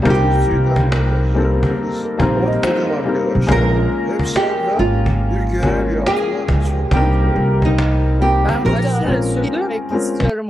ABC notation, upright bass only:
X:1
M:4/4
L:1/16
Q:"Swing 16ths" 1/4=70
K:Bbdor
V:1 name="Upright bass" clef=bass
C,,2 C,,4- C,, z3 B,,,2 z3 _C,, | B,,,2 z4 A,,,6 z2 D,,2 | C,,2 C,,4- C,, z B,,,2 B,,,2 z3 _C,, |]